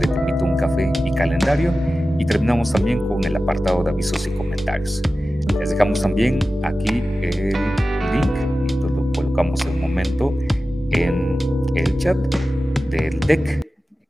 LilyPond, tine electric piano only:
\new Staff \with { instrumentName = "Tine electric piano" } { \time 6/8 \key g \major \tempo 4. = 44 <d c' e' b' ees'' e''>2. | <g d' fis' a' b'>2. | <g d' fis' a' d''>2. | <c c' d' e' b'>2. |
<c c' d' e' bes' b'>2. | }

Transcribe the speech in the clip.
de te invito a un café y calendario. Y terminamos también con el apartado de avisos y comentarios. Les dejamos también aquí el link y lo colocamos en un momento en el chat del deck.